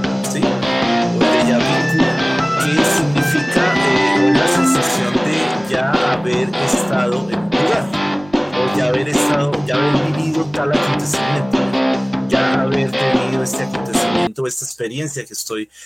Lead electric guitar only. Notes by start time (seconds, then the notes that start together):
1.62 A5
2.19 G5
2.40 E5
2.59 G5
3.18 G5
3.39 A5
3.59 B5
4.17 A5
4.38 G5
4.57 E5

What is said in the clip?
¿sí? O el déjà VQ, que significa eh, o es la sensación de ya haber estado en un lugar o ya haber estado, ya haber vivido tal acontecimiento, mejor, ya haber tenido este acontecimiento, esta experiencia que estoy